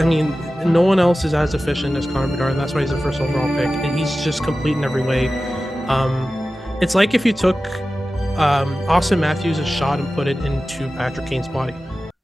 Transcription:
0.00 0.13 C3 loud
0.00 0.17 E3 medium
0.00 0.65 E3 medium
0.00 0.66 E3 medium
0.00 0.17 C4 medium
0.00 1.37 G4 medium
0.00 1.36 E5 medium
0.00 0.66 E6 loud
0.09 0.17 C2 medium
0.09 0.17 C4 medium
0.28 0.35 C2 medium
0.28 0.35 C4 medium
0.28 0.51 C4 medium
0.28 0.36 E4 medium
0.65 0.73 C2 loud
0.65 0.88 C3 medium
0.65 0.83 G3 medium
0.65 0.83 C4 loud
0.65 taiko high medium
0.84 taiko mid medium
1.02 1.10 C2 medium
1.02 1.26 C3 medium
1.02 1.11 C4 medium
1.02 1.11 E4 medium
1.02 taiko mid medium
1.21 1.29 C2 medium
1.21 1.29 C4 medium
1.21 taiko low loud
1.40 4.37 D2 loud
1.40 2.49 D3 medium
1.40 1.63 D3 loud
1.40 2.86 F3 loud
1.40 2.87 F3 loud
1.40 4.37 F3 loud
1.40 7.37 A3 medium
1.40 4.37 D4 loud
1.40 4.36 F4 medium
1.40 4.36 A4 medium
1.40 4.36 D5 medium
1.40 2.86 F6 loud
1.40 taiko loud
1.78 2.00 D4 medium
1.96 taiko low-mid medium
2.15 2.38 D3 medium
2.15 taiko medium
2.53 2.75 D3 medium
2.53 taiko low-mid medium
2.90 3.13 D3 loud
2.90 4.40 D4 loud
2.90 4.41 D4 loud
2.90 4.40 D7 loud
2.90 taiko medium
3.29 3.51 D4 medium
3.65 3.88 D3 medium
3.65 5.87 G5 medium
3.65 taiko medium
4.03 4.25 D3 medium
4.39 7.37 A1 medium
4.39 5.49 A2 medium
4.39 4.63 A2 loud
4.39 5.87 B2 loud
4.39 10.23 G3 loud
4.39 7.36 A3 loud
4.39 5.87 B3 loud
4.39 7.36 E4 medium
4.39 7.36 G4 medium
4.39 7.36 C5 medium
4.39 5.90 B6 loud
4.39 taiko loud
4.78 5.00 A3 medium
4.97 taiko low-mid medium
5.15 5.38 A2 medium
5.15 taiko medium
5.53 5.76 A2 medium
5.53 taiko low-mid medium
5.90 6.12 A2 loud
5.90 7.03 A3 medium
5.90 7.03 A6 loud
5.90 taiko medium
6.28 6.50 A3 medium
6.65 6.88 A2 medium
6.65 8.87 C5 soft
6.65 taiko medium
7.02 7.25 A2 medium
7.39 10.36 G1 medium
7.39 7.62 G2 loud
7.39 10.23 B2 medium
7.39 8.11 G4 medium
7.39 8.11 B4 medium
7.39 8.11 D5 medium
7.39 taiko loud
7.77 8.00 G3 medium
7.97 taiko low-mid medium
8.14 8.37 G2 medium
8.14 8.86 G3 medium
8.14 8.86 G3 loud
8.14 9.62 G4 medium
8.14 10.36 G4 medium
8.14 10.36 B4 medium
8.14 10.36 D5 medium
8.14 8.86 G6 loud
8.14 taiko medium
8.52 8.75 G2 medium
8.52 taiko low-mid medium
8.90 9.13 G2 medium
8.90 10.40 F3 medium
8.90 10.41 F3 loud
8.90 10.41 F6 loud
8.90 taiko medium
9.28 9.50 G3 medium
9.65 9.88 G2 medium
9.65 10.40 F4 medium
9.65 taiko medium
10.02 10.25 G2 medium
10.40 11.87 C2 medium
10.40 10.63 C3 medium
10.40 11.88 E3 medium
10.40 11.86 G3 medium
10.40 11.87 C4 medium
10.40 11.86 C4 medium
10.40 11.87 E4 medium
10.40 11.87 G4 medium
10.40 11.88 E5 medium
10.40 11.87 E6 loud
10.40 taiko loud
10.78 11.00 C4 medium
10.97 taiko low-mid medium
11.15 11.38 C3 soft
11.15 taiko medium
11.52 11.75 C3 medium
11.52 taiko low-mid medium
11.90 12.11 A1 medium
11.90 12.11 A2 medium
11.90 11.96 A2 soft
11.90 12.11 E3 medium
11.90 12.11 A3 medium
11.90 12.11 C#4 medium
11.90 12.11 E4 medium
11.90 12.11 A4 medium
11.90 12.11 E5 medium
11.90 12.11 A6 medium
11.90 taiko medium
11.98 12.04 A2 soft
12.05 12.11 A2 soft

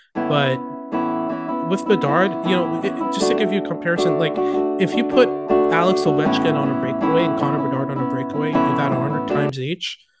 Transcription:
0.15 0.34 A2 medium
0.15 0.35 E3 medium
0.15 0.35 B3 medium
0.15 0.35 C#4 medium
0.15 0.33 E4 medium
0.34 0.91 B3 soft
0.34 0.92 C#4 soft
0.34 0.91 E4 soft
0.92 1.30 A2 medium
0.92 1.28 E3 medium
0.92 1.29 B3 medium
0.92 1.30 C#4 medium
0.92 1.31 E4 medium
1.29 1.49 E3 medium
1.29 1.49 B3 medium
1.29 1.49 C#4 soft
1.29 1.47 E4 medium
1.48 1.88 B3 soft
1.48 1.86 C#4 soft
1.48 1.85 E4 medium
1.86 2.05 B3 soft
1.86 2.06 C#4 soft
1.86 2.06 E4 soft
2.05 2.43 E3 soft
2.05 2.44 B3 medium
2.05 2.44 C#4 medium
2.05 2.45 E4 medium
2.44 2.82 A2 medium
2.44 2.80 E3 medium
2.44 2.81 B3 medium
2.44 2.82 C#4 medium
2.44 2.83 E4 medium
2.81 3.01 E3 soft
2.81 3.01 B3 soft
2.81 3.01 C#4 medium
2.81 2.99 E4 soft
3.00 3.20 B3 soft
3.00 3.21 C#4 soft
3.00 3.20 E4 soft
3.20 3.39 D3 medium
3.20 3.39 A3 medium
3.20 3.39 D4 medium
3.20 3.37 F#4 medium
3.38 3.96 A3 soft
3.38 3.97 D4 soft
3.38 3.96 F#4 soft
3.96 4.33 D3 medium
3.96 4.34 A3 medium
3.96 4.35 D4 medium
3.96 4.36 F#4 medium
4.34 4.53 D3 medium
4.34 4.54 A3 soft
4.34 4.54 D4 medium
4.34 4.52 F#4 medium
4.53 4.93 A3 soft
4.53 4.92 D4 soft
4.53 4.91 F#4 soft
4.92 5.10 A3 soft
4.92 5.11 D4 soft
4.92 5.11 F#4 soft
5.10 5.47 D3 medium
5.10 5.48 A3 medium
5.10 5.49 D4 medium
5.10 5.49 F#4 medium
5.48 5.84 D3 medium
5.48 5.85 A3 medium
5.48 5.87 D4 medium
5.48 5.88 F#4 medium
5.85 6.05 D3 medium
5.85 6.06 A3 soft
5.85 6.05 D4 medium
5.85 6.04 F#4 medium
6.05 6.25 A3 soft
6.05 6.25 D4 soft
6.05 6.25 F#4 medium
6.24 6.78 A1 medium
6.24 6.63 A2 medium
6.24 6.61 E3 medium
6.24 6.62 B3 medium
6.24 6.63 C#4 medium
6.24 6.64 E4 medium
6.62 7.00 E3 medium
6.62 7.00 B3 medium
6.62 7.01 C#4 medium
6.62 7.02 E4 medium
6.83 8.88 A1 medium
7.01 7.39 A2 medium
7.01 7.37 E3 medium
7.01 7.38 B3 medium
7.01 7.40 C#4 medium
7.01 7.40 E4 medium
7.38 7.58 E3 medium
7.38 7.58 B3 medium
7.38 7.59 C#4 medium
7.38 7.57 E4 medium
7.58 7.98 B3 soft
7.58 7.97 C#4 soft
7.58 7.95 E4 soft
7.96 8.35 B3 soft
7.96 8.34 C#4 soft
7.96 8.32 E4 soft
8.33 8.53 B3 soft
8.33 8.53 C#4 soft
8.33 8.53 E4 soft
8.53 8.91 A2 medium
8.53 8.90 E3 medium
8.53 8.91 B3 medium
8.53 8.92 C#4 medium
8.53 8.92 E4 medium
8.91 9.27 A1 medium
8.91 9.10 E3 medium
8.91 9.11 B3 medium
8.91 9.11 C#4 medium
8.91 9.09 E4 medium
9.10 9.30 B3 soft
9.10 9.30 C#4 soft
9.10 9.29 E4 soft
9.29 9.49 D2 medium
9.29 9.49 D3 medium
9.29 9.49 D4 medium
9.29 9.49 F#4 medium
9.29 9.49 A4 medium

